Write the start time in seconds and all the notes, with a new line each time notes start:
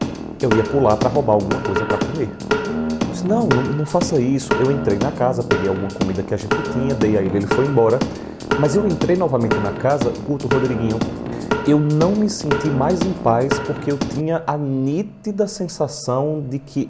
0.01 D#1, kick, closed hi-hat, shaker
0.15 closed hi-hat, shaker
0.40 D#1, closed hi-hat, shaker
0.51 kick, cross-stick, closed hi-hat, shaker
0.65 D#2, closed hi-hat, shaker
0.90 closed hi-hat, shaker
1.01 A#1, kick, closed hi-hat, shaker
1.15 kick, closed hi-hat, shaker
1.40 C#2, closed hi-hat, shaker
1.51 kick, cross-stick, closed hi-hat, mid tom, shaker
1.65 D#1, cross-stick, closed hi-hat, shaker
1.76 cross-stick, mid tom
1.90 cross-stick, closed hi-hat, shaker
2.01 D#1, kick, closed hi-hat, shaker
2.15 closed hi-hat, shaker
2.40 D#1, closed hi-hat, shaker
2.51 kick, cross-stick, closed hi-hat, shaker
2.65 D#2, closed hi-hat, shaker
2.90 closed hi-hat, shaker
3.01 A#1, kick, closed hi-hat, mid tom, shaker
3.15 shaker
3.26 mid tom
3.40 D#1, shaker
3.51 kick, cross-stick, closed hi-hat, shaker
3.65 D#1, closed hi-hat, shaker
3.90 closed hi-hat, shaker
4.01 D#1, kick, closed hi-hat, shaker
4.15 closed hi-hat, shaker
4.40 D#1, closed hi-hat, shaker
4.51 kick, cross-stick, closed hi-hat, shaker
4.65 D#2, closed hi-hat, shaker
4.90 closed hi-hat, shaker
5.01 A#1, kick, closed hi-hat, shaker
5.15 shaker
5.40 D#1, shaker
5.51 kick, cross-stick, closed hi-hat, mid tom, shaker
5.65 D#1, closed hi-hat, shaker
5.76 mid tom
5.90 closed hi-hat, shaker
6.01 D#1, kick, closed hi-hat, shaker
6.15 closed hi-hat, shaker
6.40 D#1, closed hi-hat, shaker
6.51 kick, cross-stick, closed hi-hat, shaker
6.65 D#2, closed hi-hat, shaker
6.90 closed hi-hat, shaker
7.01 A#1, kick, closed hi-hat, mid tom, shaker
7.15 shaker
7.26 mid tom
7.40 D#1, shaker
7.51 kick, cross-stick, closed hi-hat, shaker
7.65 D#1, closed hi-hat, shaker
7.90 closed hi-hat, shaker
8.01 D#1, kick, closed hi-hat, shaker
8.15 closed hi-hat, shaker
8.40 D#1, closed hi-hat, shaker
8.51 kick, cross-stick, closed hi-hat, shaker
8.65 D#2, closed hi-hat, shaker
8.90 closed hi-hat, shaker
9.01 D#1, kick, closed hi-hat, shaker
9.15 closed hi-hat, shaker
9.40 A#1, shaker
9.51 kick, cross-stick, closed hi-hat, mid tom, shaker
9.65 C#2, closed hi-hat, shaker
9.76 mid tom
9.90 closed hi-hat, shaker
10.01 D#1, kick, closed hi-hat, shaker
10.15 closed hi-hat, shaker
10.40 D#1, closed hi-hat, shaker
10.51 kick, cross-stick, closed hi-hat, shaker
10.65 D#2, closed hi-hat, shaker
10.90 closed hi-hat, shaker
11.01 A#1, kick, closed hi-hat, mid tom, shaker
11.16 shaker
11.26 mid tom
11.40 D#1, shaker
11.51 kick, cross-stick, closed hi-hat, shaker
11.65 D#1, closed hi-hat, shaker
11.90 closed hi-hat, shaker
12.01 D#1, kick, closed hi-hat, shaker
12.15 closed hi-hat, shaker
12.40 D#1, closed hi-hat, shaker
12.51 kick, cross-stick, closed hi-hat, shaker
12.65 D#2, closed hi-hat, shaker
12.90 closed hi-hat, shaker
13.01 A#1, kick, closed hi-hat, shaker
13.16 shaker
13.40 D#1, shaker
13.51 kick, cross-stick, closed hi-hat, mid tom, shaker
13.65 D#1, closed hi-hat, shaker
13.76 mid tom
13.90 closed hi-hat, shaker
14.01 D#1, kick, closed hi-hat, shaker
14.15 closed hi-hat, shaker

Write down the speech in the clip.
Eu ia pular para roubar alguma coisa para comer. Eu disse, não, não, não faça isso. Eu entrei na casa, peguei alguma comida que a gente tinha, dei a ele, ele foi embora. Mas eu entrei novamente na casa, Guto, Rodriguinho, eu não me senti mais em paz porque eu tinha a nítida sensação de que